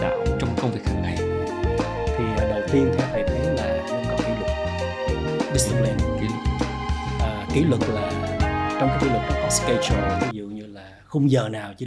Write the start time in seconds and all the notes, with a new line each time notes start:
Already playing: G#3 C4 D#4 G4 G#4 F5
0.00 C5
0.15 A#4
0.24 C2 G#3 C4 D#4 G4, kick, closed hi-hat
0.42 F2, snare
0.57 snare, closed hi-hat
0.84 F1 G#3 C4 D#4 F4 G4 D#5 A5, kick, closed hi-hat
0.91 A3
1.16 F1 A4, closed hi-hat
1.47 F4, closed hi-hat
1.63 A1 A#4, kick
1.78 C5, snare, closed hi-hat
1.96 A#4
2.07 A4, muted fingered electric bass stroke, kick, closed hi-hat
2.23 G1
2.37 C5, kick, closed hi-hat
2.55 C5
2.65 F1 F3 C4 D#4 G4 A#4, closed hi-hat
2.83 F2
2.98 D#5, snare, closed hi-hat
3.15 C#5
3.26 D#2 A#3 C#4 F4 G4 C5 D#5 A#5, kick, open hi-hat
3.44 closed hi-hat
3.57 C#5, closed hi-hat
3.87 D#5, closed hi-hat
4.04 A#1, closed hi-hat
4.18 snare, closed hi-hat
4.48 muted fingered electric bass stroke, kick, closed hi-hat
4.65 F2, snare
4.79 C5, closed hi-hat
5.07 D#2 A#3 C#4 F4 G4, kick, closed hi-hat
5.11 A#4
5.24 D#3, snare
5.40 C5, snare, closed hi-hat
5.55 kick
5.67 A1 A#3 C#4 F4 G4, closed hi-hat
5.72 C#5
5.85 C5, closed hi-hat
5.97 G#1 A#3 B3 D#4 G4 G#4 G5 C6, kick, closed hi-hat
6.05 C4
6.29 closed hi-hat
6.45 C2, kick, closed hi-hat
6.59 snare, closed hi-hat
6.89 muted fingered electric bass stroke, kick, open hi-hat
7.06 C2, snare
7.19 kick, closed hi-hat
7.48 D#2 A#3 C4 D#4 G4, closed hi-hat
7.65 G#2
7.77 F#1 A3 C#4 E4 G#4 A4 F#5 C#6, closed hi-hat
7.81 C#5, snare
8.02 D#5
8.07 F#1 A3 C#4 E4, closed hi-hat
8.11 G#4
8.23 E5, closed hi-hat
8.37 F1 D#3 G#3 C4 D#4 G#4 F5 C6, kick, closed hi-hat
8.41 G#3 F4 G#4 G#5
8.70 closed hi-hat
8.83 C2 D#3 D#4 F5
9.00 F3 F4, snare, closed hi-hat
9.23 D#5
9.30 muted fingered electric bass stroke, kick, closed hi-hat
9.46 A#1
9.60 F3 F4 C5, closed hi-hat
9.85 G#3 C4 G5
9.90 C2 D#3 D#4 G4 F5, kick, closed hi-hat
10.06 F2, snare
10.20 F3 F4, snare, closed hi-hat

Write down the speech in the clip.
đạo trong công việc hàng ngày? thì à, đầu tiên theo thầy thấy là nên có kỷ luật discipline. Kỷ luật. à, kỷ luật là trong cái kỷ luật đó có schedule thí dụ như là khung giờ nào chỉ